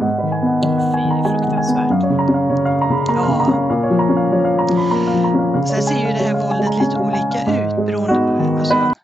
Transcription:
0.00 1.82 G#2 soft
0.00 0.27 F#5 soft
0.18 0.43 B4 soft
0.23 0.57 D#3 soft
0.32 0.58 G#5 soft
0.42 0.76 B3 soft
0.46 0.73 F#5 soft
0.62 0.97 D#3 soft
0.62 0.88 B4 soft
0.78 1.04 F#5 soft
0.94 1.19 G#5 soft
1.05 1.38 D#3 soft
1.11 1.26 A#5 soft
1.25 1.58 G#3 soft
1.25 1.50 G#5 soft
1.42 1.66 F#5 soft
1.47 1.80 D#3 soft
1.57 1.82 G#5 soft
1.68 1.88 B3 soft
1.75 1.89 F#5 soft
1.90 3.66 F#2 soft
1.90 2.14 F5 soft
2.03 2.27 C#5 soft
2.10 2.41 C#3 soft
2.19 2.42 A#5 soft
2.28 2.60 C#4 soft
2.34 2.58 F5 soft
2.50 2.81 C#3 soft
2.50 2.73 C#5 soft
2.65 2.88 F5 soft
2.81 3.04 A#5 soft
2.90 3.21 C#3 soft
2.90 3.08 B5 soft
3.08 3.40 A#3 soft
3.08 3.33 A#5 soft
3.23 3.47 F5 soft
3.28 3.60 C#3 soft
3.40 3.63 A#5 soft
3.48 3.68 C#4 soft
3.53 3.68 F5 soft
3.70 5.50 A#2 medium
3.70 3.93 F5 soft
3.83 4.07 C#5 soft
3.90 4.21 F3 soft
3.99 4.23 A#5 soft
4.09 4.41 C#4 soft
4.17 4.39 F5 soft
4.32 4.63 F3 soft
4.32 4.55 C#5 soft
4.45 4.69 F5 soft
4.59 4.84 A#5 soft
4.69 5.03 F3 soft
4.77 4.91 B5 soft
4.91 5.24 A#3 soft
4.91 5.16 A#5 soft
5.07 5.32 F5 soft
5.14 5.46 F3 soft
5.24 5.48 A#5 soft
5.34 5.54 C#4 soft
5.39 5.52 F5 soft
5.54 7.41 C#3 soft
5.54 5.79 F5 soft
5.69 5.95 C#5 soft
5.77 6.10 G#3 soft
5.87 6.12 G#5 soft
6.05 6.29 F5 soft
6.19 6.52 G#3 soft
6.19 6.43 C#5 soft
6.34 6.59 F5 soft
6.51 6.75 G#5 soft
6.59 6.93 G#3 soft
6.67 6.81 A#5 soft
6.80 7.15 C#4 soft
6.80 7.06 G#5 soft
6.96 7.22 F5 soft
7.00 7.35 G#3 soft
7.13 7.38 G#5 soft
7.31 7.45 F5 soft
7.47 8.93 G#2 soft
7.77 8.27 G#3 soft
8.08 8.37 B3 soft
8.08 8.37 D#4 soft
8.08 8.71 F#4 medium
8.39 8.89 D#3 soft
8.70 8.93 B3 soft
8.70 8.93 D#4 soft
8.70 8.93 B4 medium

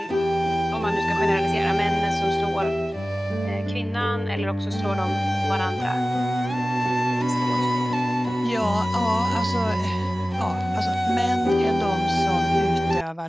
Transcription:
0.09 2.95 E2 medium
0.09 2.94 E3 medium
0.09 3.30 B3 medium
0.09 0.45 E4 medium
0.09 0.81 G4 medium
0.13 0.79 G5 medium
0.46 1.87 E4 soft
0.81 1.17 G4 medium
0.81 1.39 A5 medium
1.18 1.53 G4 medium
1.37 2.63 G5 medium
1.53 2.22 G4 medium
1.88 2.90 E4 soft
2.24 2.58 G4 medium
2.59 2.90 G4 medium
2.59 2.95 E5 medium
2.93 5.80 G2 medium
2.93 5.73 G2 medium
2.93 3.62 D5 medium
3.30 4.70 A3 medium
3.66 4.36 D4 medium
4.01 5.43 A4 medium
4.37 5.06 D4 medium
4.71 5.78 A3 soft
4.71 5.83 G5 medium
5.07 5.74 D4 soft
5.44 5.75 A4 medium
5.77 8.61 B2 medium
5.77 8.63 B2 medium
5.77 6.54 F#5 medium
6.14 7.55 B3 medium
6.49 7.19 D4 medium
6.49 7.23 A5 medium
6.85 8.26 F#4 medium
7.21 7.89 D4 medium
7.21 7.95 B5 loud
7.55 8.96 B3 soft
7.90 8.57 D4 medium
7.90 8.28 A5 medium
8.27 9.66 F#4 medium
8.27 10.29 B5 medium
8.61 11.41 F#2 medium
8.61 11.46 F#2 medium
8.96 10.37 B3 medium
9.32 10.01 C#4 medium
9.67 11.08 F#4 medium
10.02 10.72 C#4 medium
10.33 10.42 G5 medium
10.38 11.41 B3 medium
10.38 11.51 F#5 medium
10.73 11.45 C#4 medium
11.09 11.45 F#4 medium
11.45 13.01 E2 medium
11.45 13.01 E3 medium
11.45 11.80 B3 medium
11.45 13.01 D4 medium
11.45 12.16 G4 medium
11.50 12.92 G5 medium
11.81 13.01 B3 medium
12.17 12.50 G4 medium
12.52 12.86 G4 medium
12.87 13.01 G4 medium
12.87 13.01 A5 medium

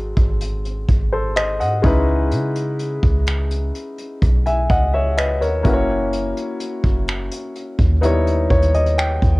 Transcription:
0.00 0.13 G#1 loud
0.00 1.79 G#3 medium
0.00 1.79 C4 medium
0.00 1.80 D#4 medium
0.00 1.80 F#4 medium
0.00 0.86 A4 medium
0.17 0.86 G#1 loud
0.17 kick medium
0.17 closed hi-hat soft
0.41 closed hi-hat medium
0.65 closed hi-hat medium
0.88 1.62 G#1 loud
0.88 kick medium
0.88 closed hi-hat medium
1.12 1.35 A4 medium
1.12 1.35 C5 medium
1.36 1.59 C5 medium
1.36 1.59 D#5 medium
1.36 finger snap loud
1.36 closed hi-hat medium
1.60 1.83 G#2 medium
1.60 2.06 D#5 medium
1.60 2.05 F#5 medium
1.60 closed hi-hat medium
1.82 2.33 C#2 loud
1.82 5.60 G#3 medium
1.82 5.60 C#4 medium
1.82 5.61 D#4 medium
1.82 5.61 E4 medium
1.82 4.19 B4 medium
1.82 kick loud
1.82 closed hi-hat medium
2.31 2.99 C#3 loud
2.31 closed hi-hat medium
2.55 closed hi-hat medium
2.79 closed hi-hat medium
3.03 3.72 C#2 loud
3.03 kick medium
3.03 closed hi-hat soft
3.26 finger snap loud
3.26 closed hi-hat medium
3.51 closed hi-hat medium
3.75 closed hi-hat medium
3.98 closed hi-hat medium
4.22 4.68 B1 loud
4.22 kick medium
4.22 closed hi-hat medium
4.46 4.69 E5 medium
4.46 4.68 G#5 medium
4.46 closed hi-hat medium
4.69 5.43 C#2 medium
4.69 4.93 D#5 medium
4.69 4.92 F#5 medium
4.69 kick medium
4.69 closed hi-hat medium
4.93 5.16 C#5 medium
4.93 5.16 E5 medium
5.17 5.40 B4 medium
5.17 5.40 D#5 medium
5.17 finger snap loud
5.17 closed hi-hat medium
5.41 5.64 D#2 loud
5.41 5.87 A#4 medium
5.41 5.72 C#5 medium
5.41 closed hi-hat medium
5.63 6.33 F#1 loud
5.63 7.98 A#3 medium
5.63 7.99 C#4 medium
5.63 7.99 E4 medium
5.63 7.99 F#4 medium
5.63 5.72 B4 medium
5.63 kick loud
5.63 closed hi-hat medium
5.73 8.03 C#5 medium
6.13 closed hi-hat medium
6.37 closed hi-hat medium
6.60 closed hi-hat medium
6.84 7.30 F#1 loud
6.84 kick medium
6.84 closed hi-hat soft
7.08 finger snap loud
7.08 closed hi-hat medium
7.31 closed hi-hat medium
7.56 closed hi-hat medium
7.79 8.48 D#2 loud
7.79 kick medium
7.79 closed hi-hat medium
8.01 9.40 G3 medium
8.01 9.40 B3 medium
8.01 9.40 D#4 medium
8.01 9.40 E4 medium
8.01 8.49 C#5 medium
8.01 closed hi-hat medium
8.27 closed hi-hat soft
8.50 9.19 D#2 medium
8.50 8.73 C#5 medium
8.50 kick medium
8.50 closed hi-hat soft
8.62 closed hi-hat soft
8.74 8.97 D#5 medium
8.74 closed hi-hat medium
8.86 closed hi-hat medium
8.98 9.40 G5 medium
8.98 finger snap loud
8.98 closed hi-hat medium
9.22 9.40 D#2 loud
9.22 kick medium
9.22 closed hi-hat medium

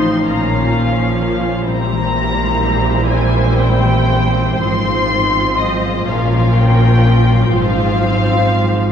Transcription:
0.00 0.31 A2 soft
0.00 0.31 D#3 soft
0.00 1.63 F3 soft
0.00 1.71 F3 soft
0.00 0.25 D#4 soft
0.00 0.31 D#4 soft
0.00 0.97 F4 soft
0.00 0.27 C5 soft
0.00 0.24 C6 medium
0.05 0.28 C4 soft
0.26 1.44 A#1 medium
0.26 1.44 A#2 medium
0.26 1.67 A#2 soft
0.26 0.49 A#3 soft
0.26 1.68 C#4 soft
0.26 1.64 F5 soft
0.26 0.73 A#5 medium
0.50 1.44 A#3 soft
0.50 0.74 C#4 soft
0.73 1.20 C#4 soft
0.73 0.97 F4 soft
0.96 1.20 C#4 soft
0.96 1.72 F4 soft
1.18 1.43 A#3 soft
1.18 1.71 C#4 soft
1.43 4.66 A#3 soft
1.43 1.67 C#4 soft
1.66 4.57 A#1 medium
1.66 4.57 A#2 medium
1.66 4.66 A#2 soft
1.66 4.58 G3 medium
1.66 6.05 C4 medium
1.66 4.56 E4 soft
1.66 6.03 C5 soft
1.66 3.04 A#5 medium
1.92 2.85 E3 soft
2.15 2.60 C4 soft
2.38 3.32 E4 soft
2.62 3.08 C4 soft
2.86 3.83 E3 soft
3.08 3.58 C4 soft
3.08 3.58 G#5 medium
3.34 4.35 E4 soft
3.58 4.09 C4 soft
3.58 4.61 G5 medium
3.84 4.66 E3 soft
4.10 5.11 C4 soft
4.36 4.65 E4 soft
4.61 6.08 G#1 medium
4.61 6.08 G#2 medium
4.61 6.12 G#2 soft
4.61 8.91 F3 medium
4.61 8.91 F4 medium
4.61 5.58 C6 medium
4.87 5.83 G#3 soft
5.12 5.59 C4 soft
5.36 6.80 F4 soft
5.60 6.12 C4 soft
5.60 6.08 D#5 medium
5.84 6.12 G#3 soft
6.07 7.51 A#1 medium
6.07 7.58 A#2 medium
6.07 7.51 A#2 medium
6.07 7.50 C#4 medium
6.07 7.50 A#4 medium
6.07 6.56 F5 medium
6.32 7.29 A#3 soft
6.57 7.04 C#4 soft
6.57 7.54 G5 medium
6.81 8.27 F4 soft
7.06 7.58 C#4 soft
7.30 7.58 A#3 soft
7.53 8.91 G#1 medium
7.53 8.91 G#2 medium
7.53 8.91 C4 medium
7.53 8.91 C5 soft
7.53 8.91 F5 medium
7.80 8.77 G#3 soft
8.04 8.52 C4 soft
8.29 8.91 F4 soft
8.53 8.91 C4 soft
8.78 8.91 G#3 soft

